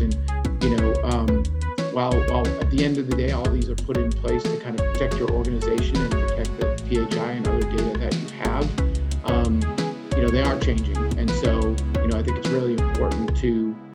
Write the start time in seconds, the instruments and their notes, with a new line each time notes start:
Already playing: sub bass C#2
0.11 closed hi-hat
0.28 soft synth lead G#4, closed hi-hat
0.45 sub bass B1, synth pluck C#4 E4 B4, kick, closed hi-hat, high bongo, low bongo
0.61 soft synth lead B4, snare
0.78 sub bass C#2, synth pluck C#4 E4 B4, soft synth lead C#5, kick, closed hi-hat
0.95 closed hi-hat
1.11 closed hi-hat, high bongo
1.28 sub bass D#2, synth pluck C#4 E4 B4, soft synth lead B4, kick, high bongo
1.45 closed hi-hat
1.61 soft synth lead B4, closed hi-hat
1.78 synth pluck C#4 E4 B4, soft synth lead C#5, snare, closed hi-hat, low bongo
2.11 sub bass C#2, soft synth lead C#5, kick, closed hi-hat
2.28 closed hi-hat, high bongo
2.45 synth pluck C#4 E4 B4, snare, closed hi-hat, high bongo
2.61 sub bass C#2, kick, cross-stick
2.78 snare, closed hi-hat
2.95 closed hi-hat
3.11 sub bass C#2, synth pluck C#4 E4 B4, closed hi-hat, high bongo, low bongo
3.28 snare
3.44 sub bass F#1, analog synth pad C#3 G#3 A3 F#4, synth pluck A3 F#4 G#4, kick, closed hi-hat
3.62 closed hi-hat
3.78 closed hi-hat, high bongo
3.95 sub bass G#1, synth pluck A3 F#4 G#4, soft synth lead C#5, kick, high bongo
4.11 closed hi-hat
4.28 soft synth lead A4, closed hi-hat
4.44 synth pluck A3 F#4 G#4, soft synth lead A4, snare, closed hi-hat
4.78 sub bass F#1, soft synth lead C#5, kick, closed hi-hat
4.95 closed hi-hat, high bongo
5.11 synth pluck A3 F#4 G#4, snare, closed hi-hat, high bongo
5.28 sub bass F#1, kick, cross-stick
5.45 closed hi-hat
5.62 soft synth lead A4, closed hi-hat
5.78 sub bass E1, synth pluck A3 F#4 G#4, kick, closed hi-hat, high bongo, low bongo
5.95 soft synth lead B4, snare
6.11 sub bass F#1, synth pluck A3 F#4 G#4, soft synth lead C#5, kick, closed hi-hat
6.28 closed hi-hat
6.45 closed hi-hat, high bongo
6.61 sub bass A1, synth pluck A3 F#4 G#4, soft synth lead C#5, kick, high bongo
6.78 closed hi-hat
6.95 soft synth lead A4, closed hi-hat
7.11 synth pluck A3 F#4 G#4, soft synth lead A4, snare, closed hi-hat
7.45 sub bass F#1, soft synth lead G#4, kick, closed hi-hat
7.61 closed hi-hat, high bongo
7.78 synth pluck A3 F#4 G#4, snare, closed hi-hat, high bongo
7.95 sub bass B1, cross-stick
8.11 snare, closed hi-hat
8.28 closed hi-hat
8.45 sub bass G#1, synth pluck A3 F#4 G#4, closed hi-hat, high bongo, low bongo
8.61 snare
8.78 sub bass C#2, analog synth pad B3 E4, synth pluck C#4 E4 B4, kick, closed hi-hat
8.95 closed hi-hat
9.11 closed hi-hat, high bongo
9.28 sub bass D#2, synth pluck C#4 E4 B4, soft synth lead C#5, kick, high bongo
9.45 closed hi-hat
9.61 soft synth lead G#4, closed hi-hat
9.78 synth pluck C#4 E4 B4, soft synth lead G#4, snare, closed hi-hat
10.11 sub bass C#2, soft synth lead C#5, kick, closed hi-hat
10.28 closed hi-hat, high bongo
10.44 synth pluck C#4 E4 B4, snare, closed hi-hat, high bongo
10.61 sub bass C#2, kick, cross-stick
10.78 closed hi-hat
10.95 soft synth lead G#4, closed hi-hat
11.11 sub bass B1, kick, closed hi-hat, high bongo, low bongo
11.28 soft synth lead B4, snare
11.44 sub bass C#2, synth pluck C#4 E4 B4, soft synth lead C#5, kick, closed hi-hat
11.62 closed hi-hat
11.78 closed hi-hat, high bongo
11.94 sub bass D#2, synth pluck C#4 E4 B4, soft synth lead C#5, kick, high bongo
12.11 closed hi-hat
12.28 soft synth lead B4, closed hi-hat
12.44 synth pluck C#4 E4 B4, soft synth lead B4, snare, closed hi-hat
12.78 sub bass C#2, soft synth lead G#4, kick, closed hi-hat
12.95 closed hi-hat, high bongo
13.11 synth pluck C#4 E4 B4, snare, closed hi-hat, high bongo
13.28 sub bass C#2, kick, cross-stick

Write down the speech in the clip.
And, you know, um, while while at the end of the day, all these are put in place to kind of protect your organization and protect the, the PHI and other data that you have, um, you know, they are changing. And so, you know, I think it's really important to